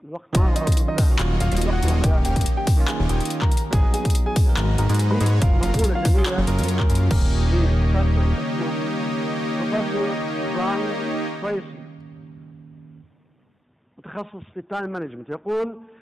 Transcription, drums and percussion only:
0.35 kick loud
0.35 closed hi-hat medium
0.56 closed hi-hat medium
0.67 kick medium
0.67 closed hi-hat medium
0.72 closed hi-hat medium
0.77 closed hi-hat medium
0.98 kick loud
0.98 open hi-hat loud
1.19 clap loud
1.19 closed hi-hat medium
1.40 closed hi-hat medium
1.52 closed hi-hat medium
1.57 closed hi-hat medium
1.61 closed hi-hat medium
1.83 closed hi-hat medium
1.88 closed hi-hat medium
2.04 kick loud
2.04 closed hi-hat medium
2.25 closed hi-hat medium
2.36 kick medium
2.36 closed hi-hat medium
2.41 closed hi-hat medium
2.46 closed hi-hat medium
2.67 kick loud
2.67 open hi-hat loud
2.88 clap loud
2.88 closed hi-hat medium
3.09 closed hi-hat medium
3.20 closed hi-hat medium
3.25 closed hi-hat medium
3.30 closed hi-hat medium
3.42 kick medium
3.42 clap soft
3.52 closed hi-hat medium
3.57 closed hi-hat medium
3.73 kick loud
3.73 closed hi-hat medium
3.94 closed hi-hat medium
4.05 kick medium
4.05 closed hi-hat medium
4.10 closed hi-hat medium
4.15 closed hi-hat medium
4.36 kick loud
4.36 open hi-hat loud
4.57 clap loud
4.57 closed hi-hat medium
4.78 closed hi-hat medium
4.89 closed hi-hat medium
4.94 closed hi-hat medium
4.99 closed hi-hat medium
5.21 closed hi-hat medium
5.26 closed hi-hat medium
5.42 kick loud
5.42 closed hi-hat medium
5.63 closed hi-hat medium
5.74 kick medium
5.74 closed hi-hat medium
5.79 closed hi-hat medium
5.84 closed hi-hat medium
6.05 kick loud
6.05 open hi-hat medium
6.26 clap loud
6.26 closed hi-hat medium
6.47 closed hi-hat medium
6.59 closed hi-hat medium
6.64 closed hi-hat medium
6.68 closed hi-hat medium
6.80 kick medium
6.80 clap soft
6.90 closed hi-hat soft
6.95 closed hi-hat medium
7.11 kick loud
7.11 crash medium

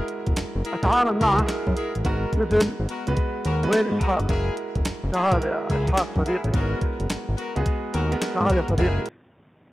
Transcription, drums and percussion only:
0.08 closed hi-hat medium
0.26 kick medium
0.26 closed hi-hat soft
0.36 snare loud
0.36 clap medium
0.36 closed hi-hat medium
0.65 closed hi-hat medium
0.83 kick medium
0.83 closed hi-hat medium
0.93 closed hi-hat medium
1.21 kick medium
1.21 closed hi-hat medium
1.39 kick medium
1.39 closed hi-hat medium
1.49 snare loud
1.49 clap medium
1.49 closed hi-hat medium
1.67 kick medium
1.77 closed hi-hat medium
1.95 closed hi-hat soft
2.05 kick loud
2.05 closed hi-hat medium
2.33 kick medium
2.33 closed hi-hat medium
2.51 closed hi-hat soft
2.60 snare loud
2.60 clap medium
2.60 closed hi-hat medium
2.89 closed hi-hat medium
3.07 closed hi-hat medium
3.17 kick loud
3.17 closed hi-hat medium
3.45 closed hi-hat medium
3.63 closed hi-hat medium
3.73 snare loud
3.73 clap medium
3.73 closed hi-hat medium
4.01 kick medium
4.01 closed hi-hat medium
4.20 closed hi-hat soft
4.29 kick loud
4.29 closed hi-hat medium
4.57 closed hi-hat medium
4.75 kick medium
4.75 closed hi-hat soft
4.85 snare loud
4.85 clap medium
4.85 closed hi-hat loud
5.14 closed hi-hat medium
5.32 kick loud
5.32 closed hi-hat medium
5.42 closed hi-hat medium
5.70 kick medium
5.70 closed hi-hat medium
5.87 kick medium
5.87 closed hi-hat medium
5.98 snare loud
5.98 clap medium
5.98 closed hi-hat medium
6.16 kick medium
6.26 closed hi-hat medium
6.44 closed hi-hat soft
6.54 kick loud
6.54 closed hi-hat medium
6.81 kick medium
6.81 closed hi-hat medium
7.00 closed hi-hat soft
7.10 snare loud
7.10 clap medium
7.10 closed hi-hat medium
7.38 closed hi-hat medium
7.56 closed hi-hat medium
7.66 kick medium
7.66 closed hi-hat medium
7.94 closed hi-hat medium
8.12 closed hi-hat medium
8.22 snare loud
8.22 clap medium
8.22 closed hi-hat medium
8.50 kick loud
8.50 closed hi-hat medium
8.68 closed hi-hat soft
8.78 kick loud
8.78 closed hi-hat medium
9.06 closed hi-hat medium

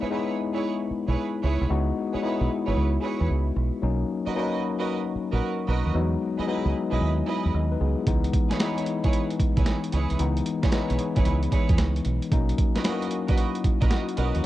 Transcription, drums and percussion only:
8.07 kick loud
8.07 closed hi-hat medium
8.24 closed hi-hat medium
8.33 kick medium
8.33 closed hi-hat medium
8.51 snare medium
8.51 closed hi-hat soft
8.60 snare loud
8.60 closed hi-hat medium
8.78 closed hi-hat medium
8.86 closed hi-hat medium
9.04 kick medium
9.04 closed hi-hat soft
9.13 closed hi-hat medium
9.30 closed hi-hat medium
9.40 kick medium
9.40 closed hi-hat medium
9.57 kick loud
9.57 closed hi-hat medium
9.66 snare medium
9.66 closed hi-hat medium
9.84 closed hi-hat medium
9.92 closed hi-hat medium
10.10 closed hi-hat soft
10.19 closed hi-hat medium
10.37 closed hi-hat medium
10.46 closed hi-hat medium
10.63 kick medium
10.63 snare medium
10.63 closed hi-hat soft
10.72 snare loud
10.72 closed hi-hat medium
10.90 closed hi-hat medium
10.99 closed hi-hat medium
11.16 kick medium
11.16 closed hi-hat medium
11.25 closed hi-hat medium
11.43 closed hi-hat medium
11.52 kick medium
11.52 closed hi-hat medium
11.69 kick loud
11.69 closed hi-hat medium
11.78 snare loud
11.78 closed hi-hat medium
11.96 closed hi-hat soft
12.05 closed hi-hat medium
12.22 closed hi-hat soft
12.32 kick loud
12.32 closed hi-hat medium
12.49 closed hi-hat medium
12.58 kick medium
12.58 closed hi-hat medium
12.76 snare medium
12.76 closed hi-hat soft
12.84 snare loud
12.84 closed hi-hat medium
13.02 closed hi-hat medium
13.11 closed hi-hat medium
13.28 kick loud
13.28 closed hi-hat soft
13.38 closed hi-hat medium
13.55 closed hi-hat medium
13.64 kick medium
13.64 closed hi-hat medium
13.82 kick loud
13.82 closed hi-hat medium
13.91 snare loud
13.91 closed hi-hat medium
14.09 closed hi-hat medium
14.17 closed hi-hat medium
14.35 closed hi-hat soft

